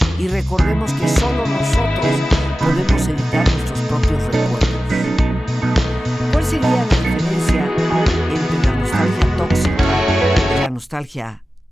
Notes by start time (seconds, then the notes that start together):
0.00 E2, kick, snare, closed hi-hat
0.29 C2, open hi-hat
0.58 C#2 C#3 E3 G#3 B3 D#4 E4 G#4, kick, closed hi-hat
0.73 muted clean electric guitar stroke
0.88 C#3, muted clean electric guitar stroke, open hi-hat
1.02 C#3 E3 B3 D#4 G#4
1.16 C#2, kick, snare, closed hi-hat
1.31 muted clean electric guitar stroke
1.45 C#3, open hi-hat
1.60 C#3, muted clean electric guitar stroke
1.73 G#1, kick, closed hi-hat
1.89 muted clean electric guitar stroke
2.02 C#3 E3 B3 D#4 G#4, open hi-hat
2.17 muted clean electric guitar stroke
2.30 C#2, muted clean electric guitar stroke, kick, snare, closed hi-hat
2.46 muted clean electric guitar stroke
2.59 C#3 E3 B3 D#4 B4, open hi-hat
2.76 muted clean electric guitar stroke
2.89 B1 F#3 A3 C#4 D#4 A4, kick, closed hi-hat
3.04 muted clean electric guitar stroke
3.18 B2, muted clean electric guitar stroke, open hi-hat
3.33 B2 F#3 C#4 D#4 A4
3.46 B1, kick, snare, closed hi-hat
3.61 muted clean electric guitar stroke
3.75 B2, open hi-hat
3.90 B2, muted clean electric guitar stroke
4.03 F#1, kick, closed hi-hat
4.18 muted clean electric guitar stroke
4.33 B2 F#3 C#4 D#4 A4, open hi-hat
4.48 muted clean electric guitar stroke
4.61 B1, muted clean electric guitar stroke, kick, snare, closed hi-hat
4.76 muted clean electric guitar stroke
4.90 B2 F#3 C#4 D#4 B4, open hi-hat
5.04 F#3 C#4 D#4 A4
5.18 B1 F#3 A3 B3 D#4 A4, kick, closed hi-hat
5.33 muted clean electric guitar stroke
5.47 B2, muted clean electric guitar stroke, open hi-hat
5.62 B2 F#3 B3 D#4 A4
5.76 B1, kick, snare, closed hi-hat
5.91 muted clean electric guitar stroke
6.05 B2, open hi-hat
6.20 B2, muted clean electric guitar stroke
6.33 F#1, kick, closed hi-hat
6.48 muted clean electric guitar stroke
6.62 B2 F#3 B3 D#4 A4, open hi-hat
6.77 muted clean electric guitar stroke
6.90 B1, muted clean electric guitar stroke, kick, snare, closed hi-hat
7.05 F#3 B3 D#4 A4
7.19 E3 B3 F#4 G#4, open hi-hat
7.34 muted clean electric guitar stroke
7.47 F#3 B3 D#4 G#4, kick, closed hi-hat
7.61 muted clean electric guitar stroke
7.76 E3, muted clean electric guitar stroke, open hi-hat
7.90 E3 F#3 B3 D#4 G#4
8.06 E2, kick, snare, closed hi-hat
8.20 muted clean electric guitar stroke
8.35 E3, open hi-hat
8.49 E3, muted clean electric guitar stroke
8.64 G#1 G#3 F#4, kick, closed hi-hat
8.78 muted clean electric guitar stroke
8.92 G#2 F#3 B3 D#4 G#4, open hi-hat
9.07 muted clean electric guitar stroke
9.21 E1, muted clean electric guitar stroke, kick, high tom
9.36 muted clean electric guitar stroke
9.50 F1 F#3 B3 D#4 B4, mid tom
9.64 F#3 B3 D#4 G#4, floor tom
9.77 F#1 F#3 A3 C#4 E4 F#4 G#4 A4 C#5, kick, crash
9.94 muted clean electric guitar stroke
10.07 F#2 A3 C#4 E4 A4, open hi-hat
10.22 F#2 A3 C#4 E4 B4
10.36 F#1, kick, snare, closed hi-hat
10.51 A3 C#4 E4 A4